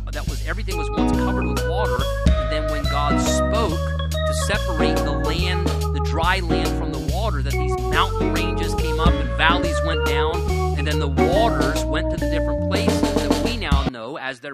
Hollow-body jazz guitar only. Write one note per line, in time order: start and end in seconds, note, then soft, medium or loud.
0.97 1.52 F#3 medium
0.97 1.52 B3 medium
0.97 1.53 D#4 medium
3.10 3.65 F#3 medium
3.10 3.65 B3 medium
3.10 3.66 D#4 medium
4.79 5.35 D#3 medium
4.79 5.35 A#3 medium
4.79 5.35 C#4 medium
4.79 5.35 F#4 medium
6.50 7.05 D#3 medium
6.50 7.05 A#3 medium
6.50 7.05 C#4 medium
6.50 7.05 F#4 medium
8.21 8.75 F#3 soft
8.21 8.75 A3 medium
8.21 8.75 D#4 medium
9.06 9.19 G#3 medium
9.06 9.20 C#4 medium
9.06 9.20 D4 medium
9.49 9.62 G#3 medium
9.49 9.62 C#4 medium
9.49 9.62 D4 medium
11.17 11.71 D#3 medium
11.17 11.72 A#3 medium
11.17 11.72 C#4 medium
11.17 11.72 F#4 medium
12.87 13.41 G#3 medium
12.87 13.42 D4 medium